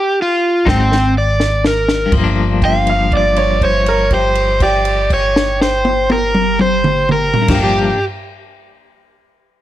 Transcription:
0.00 0.19 G4 medium
0.22 0.66 F4 medium
0.65 2.08 G#1 medium
0.65 0.95 G#2 soft
0.65 0.95 F#3 soft
0.65 0.95 C4 medium
0.65 1.14 C4 medium
0.65 0.94 D#4 medium
0.65 1.14 G5 medium
0.65 kick medium
0.65 snare medium
0.92 snare medium
1.18 1.63 D5 medium
1.40 snare medium
1.64 2.13 A#4 medium
1.64 snare medium
1.88 snare medium
2.06 7.33 G2 medium
2.12 7.32 G1 medium
2.12 7.37 F3 medium
2.12 kick medium
2.12 crash medium
2.18 7.39 A#3 medium
2.24 7.42 D4 medium
2.62 3.12 F5 medium
2.62 2.85 G5 medium
2.62 kick medium
2.62 crash soft
2.87 3.11 F5 medium
2.87 crash soft
3.12 3.35 D5 medium
3.12 kick medium
3.12 crash soft
3.17 3.62 D5 medium
3.36 3.60 C#5 medium
3.36 crash soft
3.61 3.85 C5 medium
3.61 4.11 C#5 medium
3.61 kick medium
3.61 crash soft
3.86 4.10 A#4 medium
3.86 crash soft
4.11 4.60 G4 medium
4.11 4.61 C5 medium
4.11 kick medium
4.11 crash soft
4.35 crash soft
4.60 7.33 G4 medium
4.60 5.10 D5 medium
4.60 kick medium
4.60 crash soft
4.85 crash soft
5.10 5.60 C#5 medium
5.10 kick medium
5.10 crash soft
5.36 snare medium
5.61 6.09 C5 medium
5.61 snare medium
5.85 high tom medium
6.10 6.59 A#4 medium
6.10 high tom medium
6.35 mid tom medium
6.59 7.08 C5 medium
6.59 mid tom medium
6.84 mid tom loud
7.09 7.58 A#4 medium
7.09 mid tom medium
7.34 floor tom medium
7.42 7.90 G2 medium
7.48 7.90 G1 medium
7.48 7.93 F3 medium
7.48 7.93 G4 medium
7.48 kick medium
7.48 snare medium
7.48 crash medium
7.55 7.96 A#3 medium
7.60 7.99 D4 medium
7.60 8.04 G4 medium

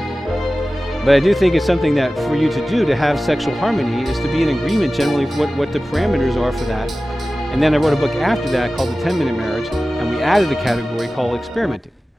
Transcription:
0.00 0.24 E1 medium
0.00 0.29 B2 medium
0.00 0.24 F#3 medium
0.00 0.24 B3 soft
0.00 0.24 B3 medium
0.00 0.22 D#4 medium
0.00 0.23 D#4 medium
0.00 0.24 D#4 medium
0.00 0.23 F#4 medium
0.00 0.28 G#4 loud
0.00 0.27 D#5 medium
0.00 0.25 F#5 medium
0.25 1.18 F1 medium
0.25 2.12 F3 medium
0.25 2.12 C4 medium
0.25 2.11 D#4 medium
0.25 2.12 D#4 medium
0.25 1.18 D#4 medium
0.25 0.34 G#4 soft
0.25 2.12 A4 medium
0.25 1.18 A4 medium
0.25 0.71 C5 loud
0.25 2.13 C5 medium
0.30 2.14 F5 medium
0.34 2.16 A4 medium
0.75 0.91 D#5 medium
0.91 1.22 D5 medium
1.22 1.81 C2 medium
1.22 1.54 C5 loud
1.55 1.85 A4 medium
1.85 2.14 A1 medium
1.85 2.17 C5 medium
2.16 3.07 A#1 medium
2.16 3.07 A#2 medium
2.16 3.09 F3 medium
2.16 3.09 A#3 medium
2.16 2.24 D4 soft
2.16 3.11 D#4 medium
2.16 3.07 D#4 medium
2.16 3.09 F4 medium
2.16 3.07 F4 medium
2.16 2.75 A#4 medium
2.16 3.11 A#4 medium
2.16 3.09 A#4 medium
2.16 2.24 D#5 medium
2.24 3.15 D#4 medium
2.24 3.13 F5 medium
2.79 3.08 A#4 medium
3.09 3.70 A#1 loud
3.09 5.90 F3 medium
3.09 5.90 A#3 medium
3.09 4.02 A#3 medium
3.09 3.17 B3 soft
3.09 4.95 D4 medium
3.09 4.01 D4 medium
3.09 4.01 F4 medium
3.09 4.96 F4 medium
3.09 4.05 G#4 medium
3.09 5.90 A#4 medium
3.09 4.97 A#4 medium
3.14 5.93 D4 medium
3.14 4.98 F5 medium
3.74 4.03 A1 medium
4.05 4.96 A#1 loud
4.05 4.96 F4 medium
4.05 4.96 A#4 medium
4.05 4.53 D5 loud
4.05 tambourine soft
4.53 4.68 D#5 medium
4.67 4.98 D5 medium
4.67 tambourine medium
4.99 5.90 A#2 medium
4.99 5.94 D4 medium
4.99 5.93 F4 medium
4.99 5.95 A#4 medium
4.99 5.14 D5 loud
4.99 5.07 F#5 medium
4.99 tambourine medium
5.08 5.98 G#5 medium
5.31 5.61 G#4 medium
5.31 tambourine medium
5.63 5.92 E1 medium
5.63 5.92 A#4 medium
5.93 6.85 F1 loud
5.93 7.80 F3 medium
5.93 7.80 G#3 medium
5.93 7.79 B3 medium
5.93 7.80 B3 medium
5.93 7.80 F4 medium
5.93 6.86 F4 medium
5.93 6.02 F#4 soft
5.93 7.80 G#4 medium
5.93 6.86 G#4 medium
5.93 6.58 B4 loud
5.93 tambourine soft
5.98 7.81 F5 medium
6.02 7.84 G#4 medium
6.58 6.89 A#4 medium
6.58 tambourine soft
6.89 7.48 B1 medium
6.89 7.80 B3 medium
6.89 7.80 F4 medium
6.89 7.83 G#4 medium
6.89 tambourine loud
7.19 tambourine medium
7.52 7.81 A1 medium
7.82 8.74 A#1 loud
7.82 8.74 A#2 medium
7.82 9.69 D3 medium
7.82 9.68 F3 medium
7.82 9.68 A#3 medium
7.82 7.89 B3 medium
7.82 9.68 F4 medium
7.82 8.74 F4 medium
7.82 9.68 A#4 medium
7.82 8.31 A#4 medium
7.82 9.70 A#4 medium
7.82 8.27 D5 loud
7.82 tambourine soft
7.87 9.71 D3 medium
7.87 9.71 F5 medium
8.32 8.78 A#4 medium
8.32 8.78 D#5 medium
8.47 tambourine medium
8.78 9.41 F2 medium
8.78 9.69 D4 medium
8.78 9.69 F4 medium
8.78 9.41 A#4 medium
8.78 tambourine loud
9.09 tambourine medium
9.41 9.70 D2 medium
9.41 9.72 D5 medium
9.69 10.67 D#2 loud
9.69 10.63 D#3 medium
9.69 11.56 D#4 medium
9.69 11.57 F#4 medium
9.69 11.58 A#4 medium
9.69 11.26 D#5 loud
9.69 tambourine soft
9.73 11.59 F#3 medium
9.73 11.59 A#3 medium
9.73 11.59 D#4 medium
9.73 11.27 F#4 medium
9.73 11.27 A#4 medium
9.73 11.59 A#4 medium
9.73 11.13 F#5 medium
10.35 tambourine medium
10.67 11.30 A#2 medium
10.67 tambourine medium
10.98 11.13 D#5 medium
10.98 tambourine medium
11.14 11.29 F#5 medium
11.30 11.59 D2 medium
11.30 11.60 A#5 medium
11.60 11.78 D#2 medium
11.60 11.78 D#3 soft
11.60 11.78 D#4 soft
11.60 11.78 D#4 medium
11.60 11.78 F#4 soft
11.60 11.78 F#4 medium
11.60 11.78 A#4 medium
11.60 11.78 A#4 soft
11.66 11.78 F#5 soft

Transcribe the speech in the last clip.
it. But I do think it's something that for you to do to have sexual harmony is to be in agreement generally with what, what the parameters are for that. And then I wrote a book after that called The 10 Minute Marriage, and we added a category called experimenting.